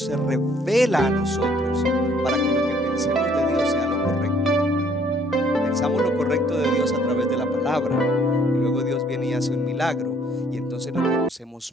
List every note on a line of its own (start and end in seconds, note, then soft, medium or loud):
0.00 1.01 A3 medium
0.00 1.01 A4 medium
0.13 0.52 D3 medium
0.13 0.52 F3 soft
0.13 0.52 C4 medium
0.98 3.99 E2 medium
0.98 4.00 E3 medium
0.98 1.40 G3 medium
0.98 1.39 G4 loud
1.42 1.84 B3 medium
1.42 1.87 B4 medium
1.85 2.27 C4 medium
1.85 2.30 C5 loud
2.29 3.13 D4 medium
2.29 3.19 D5 loud
3.16 3.58 E4 medium
3.16 3.61 E5 loud
3.59 4.43 D4 medium
3.59 4.45 D5 loud
4.04 7.47 G2 medium
4.04 7.48 F3 medium
4.04 5.34 C4 medium
4.46 5.30 D4 medium
4.46 5.36 D5 loud
5.33 5.54 C4 medium
5.33 5.56 C5 loud
5.55 5.97 A3 medium
5.55 6.00 A4 medium
5.99 6.61 B3 medium
5.99 6.66 B4 medium
6.64 7.48 C4 medium
6.64 7.47 C5 medium
7.91 10.93 C3 medium
7.91 10.94 C4 medium
7.95 10.95 D4 medium
7.95 10.96 E4 medium
8.00 10.98 B4 medium
10.95 11.29 F3 medium
10.95 11.29 C4 medium
11.00 11.29 E4 medium
11.00 11.29 G4 medium
11.05 11.29 A4 medium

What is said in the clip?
se revela a nosotros para que lo que pensemos de Dios sea lo correcto. Pensamos lo correcto de Dios a través de la palabra y luego Dios viene y hace un milagro y entonces lo conocemos